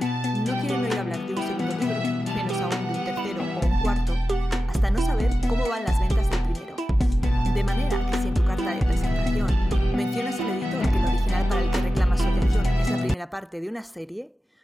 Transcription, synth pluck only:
0.01 0.23 B3 loud
0.24 0.90 B3 medium
0.70 2.05 G4 medium
0.91 1.58 B3 medium
1.37 2.72 E4 loud
1.60 1.80 B3 medium
1.82 2.03 B3 medium
2.04 2.71 B3 medium
2.50 3.63 G4 loud
2.72 3.39 B3 medium
3.17 3.62 E4 medium
3.40 3.62 B3 medium
3.63 3.84 B3 medium
3.85 4.52 B3 medium
4.30 5.65 G4 loud
4.53 5.19 B3 medium
4.98 6.33 E4 medium
5.20 5.42 B3 medium
5.43 5.64 B3 medium
5.66 6.32 B3 medium
6.11 7.23 G4 loud
6.33 6.99 B3 medium
6.78 7.23 E4 loud
7.00 7.22 B3 medium
7.23 7.45 B3 loud
7.46 8.12 B3 medium
7.92 9.27 G4 loud
8.13 8.80 B3 medium
8.58 9.94 E4 medium
8.81 9.02 B3 medium
9.03 9.25 B3 medium
9.26 9.93 B3 medium
9.72 10.84 G4 loud
9.94 10.60 B3 medium
10.39 10.84 E4 medium
10.62 10.84 B3 medium
10.85 11.06 B3 medium
11.07 11.74 B3 medium
11.51 12.87 G4 loud
11.75 12.41 B3 medium
12.20 13.14 E4 medium
12.42 12.64 B3 medium
12.65 12.86 B3 medium
12.87 13.14 B3 medium

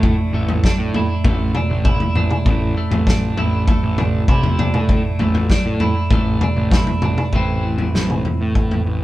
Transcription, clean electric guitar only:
0.00 0.34 A3 medium
0.00 0.65 D4 medium
0.00 0.96 E4 medium
0.04 2.46 A2 medium
0.34 1.24 A3 medium
0.65 1.56 D4 medium
0.96 1.85 E4 medium
1.25 2.77 A3 medium
1.56 2.16 D4 medium
1.85 3.37 E4 medium
2.16 3.07 D4 medium
2.47 4.90 A2 medium
2.77 3.67 A3 medium
3.07 3.97 D4 medium
3.38 4.28 E4 medium
3.67 5.19 A3 medium
3.99 4.58 D4 medium
4.29 5.80 E4 medium
4.59 5.50 D4 medium
4.90 6.42 A2 medium
5.20 6.11 A3 medium
5.51 6.42 D4 medium
5.81 6.72 E4 medium
6.12 7.34 A3 medium
6.43 7.03 D4 medium
6.73 7.34 E4 medium
7.04 7.34 D4 medium
7.33 9.04 A2 medium
7.33 9.04 E3 medium
7.33 9.04 A3 medium
7.33 9.04 C4 medium
7.33 9.04 E4 medium

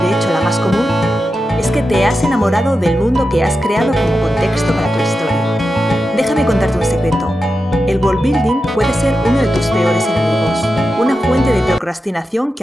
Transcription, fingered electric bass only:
0.00 0.25 A2 medium
0.42 0.70 A2 medium
0.89 1.17 A2 medium
1.50 1.63 A1 medium
1.63 1.91 B1 medium
1.94 2.22 A1 medium
2.41 2.82 F#2 medium
2.85 3.28 B1 medium
3.32 3.60 D2 medium
3.93 4.06 G#1 medium
4.07 4.35 A1 medium
4.37 4.81 A1 medium
4.85 5.13 A2 medium
5.30 5.57 A2 medium
5.76 6.04 A2 medium
6.37 6.50 E2 medium
6.51 6.79 B1 medium
6.81 7.09 A1 medium
7.27 7.68 F#2 medium
7.72 8.15 B1 medium
8.20 8.48 D2 medium
8.80 8.93 B1 medium
8.94 9.22 A1 medium
9.25 9.68 A1 medium
9.72 10.00 A2 medium
10.16 10.44 A2 medium
10.63 10.91 A2 medium
11.24 11.36 E2 medium
11.38 11.66 B1 medium
11.68 11.78 A1 medium

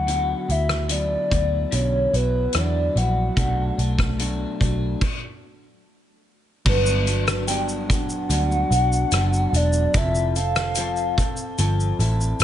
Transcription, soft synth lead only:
0.00 0.53 F#5 loud
0.51 0.93 E5 loud
0.91 1.73 D5 loud
1.74 2.17 C#5 medium
2.15 2.59 B4 medium
2.57 2.97 D5 loud
2.98 4.16 F#5 loud
6.67 7.45 B4 medium
7.47 7.61 G5 loud
7.89 9.57 F#5 loud
9.56 9.98 D5 loud
9.97 10.36 E5 loud
10.36 11.96 F5 loud

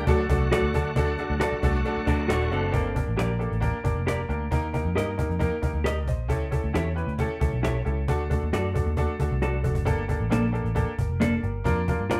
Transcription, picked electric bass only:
0.07 0.26 D2 loud
0.29 0.48 C2 medium
0.51 muted picked electric bass stroke soft
0.62 0.72 D2 medium
0.74 0.92 D3 medium
0.96 1.14 D2 loud
1.30 1.39 D2 medium
1.52 muted picked electric bass stroke soft
1.63 1.81 C2 medium
1.97 muted picked electric bass stroke soft
2.07 2.26 D2 medium
2.29 2.48 D#1 medium
2.52 2.70 F#1 medium
2.74 3.01 G1 medium
3.07 3.17 A1 medium
3.19 3.46 A#1 medium
3.52 3.70 A1 medium
3.85 3.94 G1 medium
3.96 4.24 F1 medium
4.29 4.48 D2 medium
4.52 4.80 D#2 medium
4.85 4.95 F2 medium
4.96 5.24 G2 medium
5.29 5.48 F2 medium
5.63 5.72 D#2 medium
5.74 6.07 D2 medium
6.07 6.30 A#1 medium
6.30 6.58 C#2 medium
6.64 6.73 D2 medium
6.74 7.02 E2 medium
7.07 7.26 D2 medium
7.41 7.51 C#2 medium
7.53 7.80 B1 medium
7.86 8.05 C#2 medium
8.08 8.36 D2 medium
8.43 8.52 D#2 medium
8.54 8.81 F#2 medium
8.86 9.05 D#2 medium
9.19 9.29 D2 medium
9.31 9.66 C2 medium
9.64 9.83 F#1 medium
9.87 10.14 G1 medium
10.20 10.30 A1 medium
10.32 10.59 A#1 medium
10.64 10.83 A1 medium
10.98 11.08 G1 medium
11.09 11.37 F1 medium
11.43 11.62 G1 medium
11.65 11.93 F2 medium
12.00 12.20 G2 medium

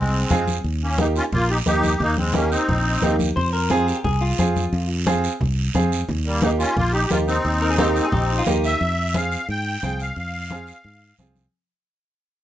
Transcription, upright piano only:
0.30 0.54 C4 medium
0.30 0.54 F4 medium
0.30 0.55 G#4 loud
0.98 1.22 A#3 medium
0.98 1.22 D#4 medium
0.98 1.23 G4 medium
1.66 1.90 A#3 medium
1.66 1.90 D#4 medium
1.66 1.91 G4 medium
2.34 2.58 A#3 medium
2.34 2.59 D#4 medium
2.34 2.59 G4 medium
3.02 3.26 A#3 medium
3.02 3.27 D#4 medium
3.02 3.27 G4 medium
3.70 3.94 C4 medium
3.70 3.94 F4 medium
3.70 3.95 G#4 loud
4.38 4.62 C4 medium
4.38 4.63 F4 medium
4.38 4.63 G#4 medium
5.06 5.30 C4 medium
5.06 5.31 F4 medium
5.06 5.31 G#4 loud
5.74 5.98 C4 medium
5.74 5.99 F4 medium
5.74 5.99 G#4 medium
6.43 6.67 A#3 medium
6.43 6.67 D#4 medium
6.43 6.67 G4 medium
7.11 7.35 A#3 medium
7.11 7.35 D#4 medium
7.11 7.35 G4 medium
7.79 8.03 A#3 medium
7.79 8.03 D#4 medium
7.79 8.03 G4 loud
8.47 8.70 A#3 medium
8.47 8.71 D#4 medium
8.47 8.71 G4 loud
9.15 9.38 C4 medium
9.15 9.39 F4 medium
9.15 9.39 G#4 medium
9.82 10.06 C4 medium
9.82 10.07 F4 medium
9.82 10.07 G#4 medium
10.51 10.75 C4 medium
10.51 10.75 F4 medium
10.51 10.75 G#4 medium
11.19 11.42 C4 medium
11.19 11.43 F4 medium
11.19 11.43 G#4 medium

